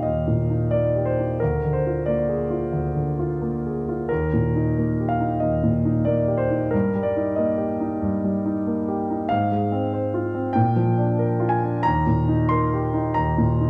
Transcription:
Already playing: D#2 A#2 A#3 D#4 G4 A#4 F5
0.03 D#2 D#5
0.27 A#2
0.50 D#4
0.71 A#3 D5
0.96 G4
1.05 C5
1.19 D#4
1.40 D2 A#4
1.64 D3
1.73 C5
1.87 F4
2.06 A#3 D5
2.29 G#4
2.50 F4
2.72 D2
2.95 D3
3.19 F4
3.42 A#3
3.66 G#4
3.89 F4
4.09 D#2 A#4
4.33 A#2
4.56 D#4
4.78 A#3
5.00 G4
5.09 F5
5.21 D#4
5.40 D#2 D#5
5.63 A#2
5.85 D#4
6.05 A#3 D5
6.28 G4
6.37 C5
6.51 D#4
6.71 G2 A#4
6.95 G3
7.03 D5
7.16 D#4
7.36 A#3 D#5
7.58 G4
7.80 D#4
8.02 G2
8.24 G3
8.46 D#4
8.67 A#3
8.88 G4
9.10 D#4
9.29 G#2 F5
9.52 G#3
9.72 C4
9.93 C5
10.14 F4
10.35 C4
10.53 A#2 G5
10.76 F3
10.98 D4
11.19 A#4
11.40 F4
11.49 G#5
11.63 D4
11.83 D#2 A#5
12.07 A#2
12.28 D#4
12.49 A#4 C6
12.74 G4
12.94 D#4
13.14 D#2 A#5
13.38 A#2
13.61 D#4

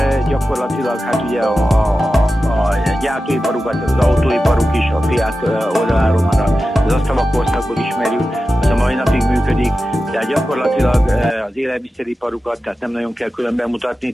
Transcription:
Already playing: G1 G3 A#3 D4 G4 A4 D5 D6
0.00 G5
0.12 open hi-hat, shaker
0.26 low conga
0.41 A3, open hi-hat, shaker
0.55 G3, open hi-hat, shaker
0.70 G4, open hi-hat, low conga, shaker
0.75 shaker
0.80 shaker
0.84 A#3 G6, shaker
0.90 shaker
0.95 D4, open hi-hat, shaker
0.99 shaker
1.13 A#3, snare, open hi-hat, low conga, shaker
1.28 shaker
1.42 C5 G5
1.56 A#1 A3, open hi-hat, low conga, shaker
1.71 A1 E3, kick, open hi-hat, shaker
1.85 A1 A3 A4, open hi-hat
1.99 C4 G5, low conga
2.14 A1 E4, kick, snare, open hi-hat, shaker
2.29 C4 G6, open hi-hat, shaker
2.43 open hi-hat, low conga, shaker
2.56 F5
2.72 A3, open hi-hat, shaker
2.86 E3 G5, kick, open hi-hat, low conga
3.01 A4, open hi-hat, shaker
3.03 open hi-hat
3.06 open hi-hat
3.08 open hi-hat
3.10 open hi-hat
3.13 C4, open hi-hat
3.30 E4, open hi-hat, low conga, shaker
3.43 C4 E5, snare, open hi-hat, shaker
3.59 shaker
3.73 G6, low conga
3.87 C2 A3, open hi-hat, shaker
4.01 D2 F3 D5, kick, open hi-hat, shaker
4.16 D2 A4, open hi-hat, low conga, shaker
4.30 D4 D5 G5
4.45 D2 F4 A4, kick, snare, open hi-hat, shaker
4.59 D4, open hi-hat, low conga, shaker
4.74 open hi-hat, shaker
5.03 A3, open hi-hat, low conga, shaker
5.17 F3 G6, kick, open hi-hat, shaker
5.26 shaker
5.32 A4, open hi-hat
5.46 F3, low conga
5.61 D5, open hi-hat, shaker
5.71 A5, open hi-hat
5.75 F3, snare, open hi-hat, shaker
5.89 C2, kick, low conga
5.93 low conga
5.97 low conga
6.00 F2 E5, low conga
6.18 F4, open hi-hat, shaker
6.24 F5
6.32 G1 G3 E5 G5, kick, open hi-hat, shaker
6.42 D5
6.47 G1 G4, open hi-hat, low conga, shaker
6.51 E5
6.60 A#3 F5
6.76 G1 D4, kick, snare, open hi-hat
6.90 open hi-hat, low conga, shaker
7.04 A#3, open hi-hat, shaker
7.18 G5 G6
7.33 A3, open hi-hat, low conga, shaker
7.46 G3 G5, kick, open hi-hat, shaker
7.62 G4, open hi-hat, shaker
7.77 A#3 G5, low conga
7.91 D4, open hi-hat, shaker
8.04 E5, snare, open hi-hat, shaker
8.20 A#3, low conga
8.33 F5, shaker
8.48 A#1 A3, open hi-hat, shaker
8.62 G1 G3 D5 G6, kick, open hi-hat, low conga, shaker
8.77 G1 G4, open hi-hat, shaker
8.80 open hi-hat
8.82 open hi-hat
8.85 open hi-hat
8.87 open hi-hat
8.92 A#3
9.06 G1 D4, kick, snare, open hi-hat, low conga, shaker
9.21 G5, open hi-hat, shaker
9.36 A#3, open hi-hat, shaker
9.50 low conga
9.64 A3, open hi-hat, shaker
9.78 G3, open hi-hat, shaker
9.93 G4, open hi-hat, low conga, shaker
9.97 shaker
10.01 shaker
10.05 A#3 G6, shaker
10.22 D4, open hi-hat, shaker
10.36 snare, open hi-hat, low conga, shaker
10.51 A#3, shaker
10.64 C5 G5
10.79 A#1 A3, open hi-hat, low conga, shaker
10.94 A1 E3, kick, open hi-hat, shaker
11.08 A1 C4 A4, open hi-hat, shaker
11.13 A3, shaker
11.17 shaker
11.20 C4 F5, low conga, shaker
11.24 shaker
11.27 shaker

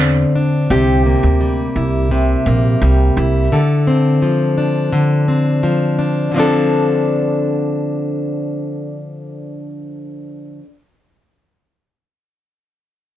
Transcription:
Already playing: E2 D3 C4 D4 A4
0.00 clap
0.35 D4
0.70 C2 C3 G4
1.06 A#3
1.23 D2
1.41 G3
1.76 C2 E4
2.11 C3
2.46 A#1 A#3
2.82 C2 G3
3.17 C2 E4
3.52 D3 A4
3.87 C4
4.22 F3
4.58 D4
4.93 D3
5.28 C4
5.63 F3
5.99 D4
6.31 D3 F3
6.36 C4 D4 A4

